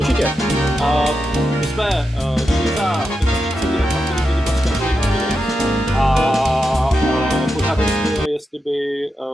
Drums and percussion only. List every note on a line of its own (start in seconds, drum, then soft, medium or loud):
0.10 kick medium
0.10 ride medium
0.21 ride medium
0.38 snare medium
0.50 hi-hat pedal medium
0.50 ride medium
0.67 ride medium
0.78 ride medium
1.06 hi-hat pedal medium
1.06 ride medium
1.24 ride medium
1.34 ride medium
1.63 hi-hat pedal medium
1.63 ride medium
1.91 ride medium
2.20 hi-hat pedal medium
2.37 snare medium
2.48 kick medium
2.48 crash medium
2.65 snare medium
2.76 hi-hat pedal medium
2.76 ride medium
2.94 ride medium
3.05 ride medium
3.22 kick medium
3.22 crash medium
3.34 hi-hat pedal medium
3.51 ride medium
3.62 ride medium
3.79 kick medium
3.90 hi-hat pedal medium
3.90 ride medium
4.07 ride medium
4.18 ride medium
4.46 hi-hat pedal medium
4.46 ride medium
4.56 snare soft
4.63 snare medium
4.63 ride medium
4.74 snare soft
4.74 ride medium
4.92 kick medium
5.03 hi-hat pedal medium
5.03 ride loud
5.20 ride medium
5.31 ride medium
5.48 snare medium
5.60 hi-hat pedal medium
5.60 ride medium
5.88 ride medium
6.16 hi-hat pedal medium
6.16 ride medium
6.34 snare medium
6.34 ride medium
6.45 ride medium
6.62 snare soft
6.62 ride medium
6.74 hi-hat pedal medium
6.91 kick loud
6.91 crash medium
7.30 hi-hat pedal medium
7.30 ride medium
7.47 snare medium
7.59 ride medium
7.76 kick medium
7.87 hi-hat pedal medium
7.87 ride medium
8.04 snare medium
8.16 ride medium